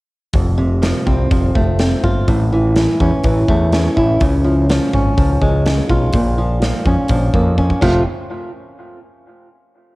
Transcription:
0.33 picked electric bass F1, steel-string acoustic guitar F2, kick, open hi-hat
0.58 steel-string acoustic guitar C3
0.82 steel-string acoustic guitar F3, snare, open hi-hat
1.06 picked electric bass C2, steel-string acoustic guitar C4, kick
1.31 picked electric bass F1, steel-string acoustic guitar F3, kick, open hi-hat
1.55 picked electric bass F1, steel-string acoustic guitar A3, kick
1.79 steel-string acoustic guitar C4, snare, open hi-hat
2.03 picked electric bass G1, steel-string acoustic guitar F4, kick
2.28 picked electric bass A1, steel-string acoustic guitar A2, kick, open hi-hat
2.52 steel-string acoustic guitar E3
2.76 steel-string acoustic guitar E3, snare, open hi-hat
3.00 picked electric bass E2, steel-string acoustic guitar C#4, kick
3.23 picked electric bass A1, steel-string acoustic guitar E3, kick, open hi-hat
3.48 picked electric bass E2, steel-string acoustic guitar A3, kick
3.72 steel-string acoustic guitar C#4, snare, open hi-hat
3.97 picked electric bass A1, steel-string acoustic guitar E4, kick
4.21 picked electric bass C#2, steel-string acoustic guitar C#3, kick, open hi-hat
4.44 steel-string acoustic guitar F3
4.69 steel-string acoustic guitar F3, snare, open hi-hat
4.93 picked electric bass G#1, steel-string acoustic guitar C#4, kick
5.17 picked electric bass C#2, steel-string acoustic guitar F3, kick, open hi-hat
5.41 picked electric bass C#2, steel-string acoustic guitar G#3, kick
5.66 steel-string acoustic guitar C#4, snare, open hi-hat
5.90 picked electric bass B1, steel-string acoustic guitar F4, kick
6.13 picked electric bass A#1, steel-string acoustic guitar A#2, kick, open hi-hat
6.38 steel-string acoustic guitar F3
6.62 steel-string acoustic guitar F3, snare, open hi-hat
6.86 picked electric bass F2, steel-string acoustic guitar C#4, kick
7.08 picked electric bass A#1, steel-string acoustic guitar F3, kick, open hi-hat
7.34 picked electric bass F2, steel-string acoustic guitar A#3, kick
7.58 steel-string acoustic guitar C#4, kick
7.70 kick
7.81 picked electric bass F1, steel-string acoustic guitar F2 C3 F3 A3 C4 F4, kick, crash

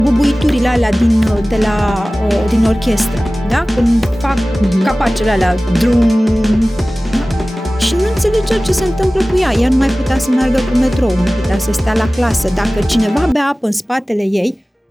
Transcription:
Already playing: sub bass A#1, fm electric piano A#3 A4 C5 D5, analog synth pad D4 A4 C5
0.07 closed hi-hat
0.16 closed hi-hat, high bongo
0.24 snare, closed hi-hat
0.33 snare
0.38 fm electric piano A#3 A4 C5, kick, closed hi-hat
0.44 fm electric piano D5
0.50 snare, closed hi-hat, high bongo
0.58 sub bass A#1, closed hi-hat
0.75 kick, closed hi-hat, high bongo
0.93 sub bass D2, snare, closed hi-hat
1.01 kick, high bongo
1.10 open hi-hat
1.24 sub bass F1, fm electric piano F3 E4 A4, analog synth pad G3 E4 A4, kick, closed hi-hat, high bongo
1.30 fm electric piano G5
1.36 snare
1.44 closed hi-hat
1.53 snare, high bongo
1.62 snare, closed hi-hat
1.76 fm electric piano F3 E4 A4, kick, closed hi-hat
1.82 fm electric piano G5
1.88 snare, closed hi-hat, high bongo
1.96 closed hi-hat
2.05 snare
2.13 sub bass C2, closed hi-hat, high bongo
2.31 snare, closed hi-hat
2.40 high bongo
2.48 open hi-hat
2.62 sub bass F1, fm electric piano F3 E4 A4, kick, closed hi-hat, high bongo
2.68 fm electric piano G5
2.83 closed hi-hat
2.92 closed hi-hat, high bongo
3.00 snare, closed hi-hat
3.09 snare
3.14 fm electric piano F3 E4 A4, kick, closed hi-hat
3.20 fm electric piano G5
3.25 snare, closed hi-hat, high bongo
3.34 sub bass F1, closed hi-hat
3.51 kick, closed hi-hat, high bongo
3.69 sub bass A1, snare, closed hi-hat
3.78 kick, high bongo
3.86 open hi-hat
4.00 sub bass A#1, fm electric piano A#3 A4 C5, analog synth pad D4 A4 C5, kick, closed hi-hat, high bongo
4.06 fm electric piano D5
4.12 snare
4.20 closed hi-hat
4.29 snare, high bongo
4.37 snare, closed hi-hat
4.52 fm electric piano A#3 A4 C5, kick, closed hi-hat
4.58 fm electric piano D5
4.64 snare, closed hi-hat, high bongo
4.72 closed hi-hat
4.81 snare
4.89 sub bass F1, closed hi-hat, high bongo
5.07 snare, closed hi-hat
5.16 high bongo
5.24 open hi-hat
5.38 sub bass A#1, fm electric piano A#3 A4 C5, kick, closed hi-hat, high bongo
5.44 fm electric piano D5
5.50 snare
5.58 closed hi-hat
5.67 closed hi-hat, high bongo
5.75 snare, closed hi-hat
5.85 snare
5.90 fm electric piano A#3 A4 C5, kick, closed hi-hat
5.96 fm electric piano D5
6.02 snare, closed hi-hat, high bongo
6.10 closed hi-hat
6.27 sub bass F1, kick, closed hi-hat, high bongo
6.36 closed hi-hat
6.44 snare, closed hi-hat
6.53 kick, high bongo
6.62 open hi-hat
6.76 sub bass F1, fm electric piano F3 E4 A4, analog synth pad G3 E4 A4, kick, closed hi-hat, crash, high bongo
6.82 fm electric piano G5
6.88 snare
6.96 closed hi-hat, ride
7.05 snare, high bongo
7.13 snare, closed hi-hat
7.28 fm electric piano F3 E4 A4, kick, closed hi-hat, ride
7.33 fm electric piano G5
7.40 snare, closed hi-hat, high bongo
7.48 closed hi-hat
7.57 snare
7.65 sub bass C2, closed hi-hat, ride, high bongo
7.82 snare, closed hi-hat
7.92 high bongo
7.99 open hi-hat, ride
8.14 sub bass F1, fm electric piano F3 E4 A4, kick, closed hi-hat, high bongo
8.20 fm electric piano G5
8.34 closed hi-hat, ride
8.43 closed hi-hat, high bongo
8.51 snare, closed hi-hat
8.61 snare
8.66 fm electric piano F3 E4 A4, kick, closed hi-hat, ride
8.71 fm electric piano G5
8.78 snare, closed hi-hat, high bongo
8.86 sub bass F1, closed hi-hat
9.03 kick, closed hi-hat, ride, high bongo
9.20 sub bass A1, snare, closed hi-hat
9.29 kick, high bongo
9.37 open hi-hat, ride
9.52 sub bass A#1, fm electric piano A#3 A4 C5, analog synth pad D4 A4 C5, kick, closed hi-hat, high bongo
9.57 fm electric piano D5
9.64 snare
9.72 closed hi-hat, ride
9.81 snare, high bongo
9.89 snare, closed hi-hat
10.03 fm electric piano A#3 A4 C5, kick, closed hi-hat, ride
10.09 fm electric piano D5
10.15 snare, closed hi-hat, high bongo
10.24 closed hi-hat
10.33 snare
10.41 sub bass F1, closed hi-hat, ride, high bongo
10.58 snare, closed hi-hat
10.67 high bongo
10.75 open hi-hat, ride
10.90 sub bass A#1, fm electric piano A#3 A4 C5, kick, closed hi-hat, high bongo
10.95 fm electric piano D5
11.10 closed hi-hat, ride
11.19 closed hi-hat, high bongo
11.27 snare, closed hi-hat
11.36 snare
11.41 fm electric piano A#3 A4 C5, kick, closed hi-hat, ride
11.47 fm electric piano D5
11.53 snare, closed hi-hat, high bongo
11.62 sub bass A#1, closed hi-hat
11.79 kick, closed hi-hat, ride, high bongo
11.96 sub bass D2, snare, closed hi-hat
12.05 kick, high bongo
12.13 open hi-hat, ride
12.28 sub bass F1, fm electric piano F3 E4 A4, analog synth pad G3 E4 A4, kick, closed hi-hat, high bongo
12.33 fm electric piano G5
12.40 snare
12.48 closed hi-hat, ride
12.57 snare, high bongo
12.65 snare, closed hi-hat
12.80 fm electric piano F3 E4 A4, kick, closed hi-hat, ride
12.85 fm electric piano G5
12.91 snare, closed hi-hat, high bongo
13.00 closed hi-hat
13.09 snare
13.16 sub bass C2, closed hi-hat, ride, high bongo

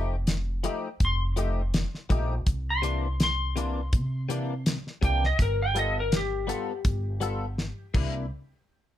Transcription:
Already playing: upright bass F1, clean electric guitar F3 A3 D#4 G4
0.27 snare, closed hi-hat
0.64 clean electric guitar F3 A3 D#4 G4, closed hi-hat
1.00 upright bass F1, kick, closed hi-hat
1.05 electric slide guitar C6
1.36 clean electric guitar F3 A3 D#4 G4, closed hi-hat
1.74 snare, closed hi-hat
1.95 snare
2.10 upright bass A#1, clean electric guitar F3 A3 D#4 G4, kick, closed hi-hat
2.46 upright bass C2, kick, closed hi-hat
2.70 electric slide guitar C6
2.82 clean electric guitar C3 E3 A#3 D4, closed hi-hat
3.20 electric slide guitar C6, snare, closed hi-hat
3.56 clean electric guitar C3 E3 A#3 D4, closed hi-hat
3.93 upright bass C3, kick, closed hi-hat
4.29 clean electric guitar C3 E3 A#3 D4, closed hi-hat
4.66 snare, closed hi-hat
4.87 snare
5.01 upright bass C2, clean electric guitar C3 E3 A#3 D4, electric slide guitar G5, kick, closed hi-hat
5.24 electric slide guitar D#5, snare
5.39 upright bass G1, electric slide guitar A#4, kick, closed hi-hat
5.62 electric slide guitar G5
5.75 clean electric guitar G3 B3 F4 A4, closed hi-hat
5.79 electric slide guitar D#5
6.00 electric slide guitar A#4
6.12 snare, closed hi-hat
6.17 electric slide guitar G4
6.47 clean electric guitar G3 B3 F4 A4, closed hi-hat
6.85 upright bass G1, kick, closed hi-hat
7.20 clean electric guitar G3 B3 F4 A4, closed hi-hat
7.58 snare
7.94 upright bass C2, clean electric guitar C3 A#3 D4 E4, kick, crash

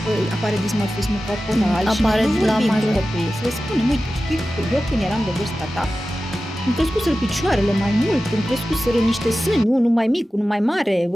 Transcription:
Already playing: tonewheel organ A3 E4 B4
0.06 picked electric bass A1, distorted electric guitar A2 E3 A3, lead electric guitar B5
0.29 distorted electric guitar A2 E3 A3, ride
0.44 lead electric guitar A5, snare
0.54 picked electric bass A1, distorted electric guitar A2 E3 A3, snare, ride
0.78 picked electric bass A1, distorted electric guitar A2 E3 A3, lead electric guitar F#5, ride
1.03 picked electric bass F#1, distorted electric guitar A2 E3 A3, kick, ride
1.27 distorted electric guitar A2 E3 A3, lead electric guitar E5, ride
1.49 picked electric bass C#2, distorted electric guitar A2 E3 A3, snare, ride
1.74 distorted electric guitar A2 E3 A3, ride
1.97 picked electric bass D2, distorted electric guitar D3 A3 D4, tonewheel organ D4 A4 E5, lead electric guitar D5, kick, ride
2.21 picked electric bass D2, distorted electric guitar D3 A3 D4, ride
2.35 lead electric guitar E5
2.47 distorted electric guitar D3 A3 D4, picked electric bass D3, snare, ride
2.71 distorted electric guitar D3 A3 D4, lead electric guitar F#5, ride
2.95 picked electric bass A2, distorted electric guitar D3 A3 D4, lead electric guitar A5, kick, ride
3.18 distorted electric guitar D3 A3 D4, lead electric guitar A5, ride
3.43 picked electric bass D2, distorted electric guitar D3 A3 D4, snare, ride
3.67 picked electric bass D2, distorted electric guitar D3 A3 D4, lead electric guitar G#5, ride
3.90 picked electric bass E1, distorted electric guitar E2 B2 E3, tonewheel organ E3 B3 F#4, lead electric guitar G#5, kick, ride
4.16 distorted electric guitar E2 B2 E3, kick, ride
4.25 lead electric guitar E5, snare
4.38 picked electric bass E1, distorted electric guitar E2 B2 E3, snare, ride
4.63 picked electric bass E1, distorted electric guitar E2 B2 E3, lead electric guitar E5, ride
4.87 picked electric bass D2, distorted electric guitar E2 B2 E3, kick, ride
5.11 distorted electric guitar E2 B2 E3, lead electric guitar B5, ride
5.35 picked electric bass F1, distorted electric guitar E2 B2 E3, snare, ride
5.59 distorted electric guitar E2 B2 E3, ride
5.80 tonewheel organ F#3 G#3 C#4, kick, crash
5.84 picked electric bass F#1, distorted electric guitar F#2 C#3 F#3, lead electric guitar F#5
6.08 picked electric bass F#1, distorted electric guitar F#2 C#3 F#3, ride
6.23 lead electric guitar A5
6.33 picked electric bass F#2, distorted electric guitar F#2 C#3 F#3, snare, ride
6.56 distorted electric guitar F#2 C#3 F#3, lead electric guitar B5, ride
6.79 picked electric bass C#2, distorted electric guitar F#2 C#3 F#3, lead electric guitar C#6, kick, ride
7.01 distorted electric guitar F#2 C#3, lead electric guitar C#6, ride
7.06 distorted electric guitar F#3
7.28 picked electric bass G#1, distorted electric guitar F#2 C#3 F#3, snare, ride
7.51 picked electric bass A1, distorted electric guitar A2 E3 A3, tonewheel organ A3 E4 B4, kick, ride
7.74 picked electric bass A1, distorted electric guitar A2 E3 A3, lead electric guitar E5, ride
8.00 distorted electric guitar A2 E3 A3, ride
8.11 lead electric guitar A5
8.25 picked electric bass A1, distorted electric guitar A2 E3 A3, snare, ride
8.48 picked electric bass A1, distorted electric guitar A2 E3 A3, lead electric guitar B5, ride
8.73 picked electric bass F#1, distorted electric guitar A2 E3 A3, lead electric guitar C#6, kick, ride
8.96 distorted electric guitar A2 E3 A3, lead electric guitar C#6, ride
9.21 picked electric bass E2, distorted electric guitar A2 E3 A3, snare, ride
9.44 distorted electric guitar A2 E3 A3, ride

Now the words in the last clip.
apare dismorfismul corporal și Apare noi nu la vorbim major. cu copiii. Să le spunem, uite, știi, că eu când eram de vârsta ta, îmi crescuseră picioarele mai mult, îmi crescuseră niște sâni, unul mai mic, unul mai mare,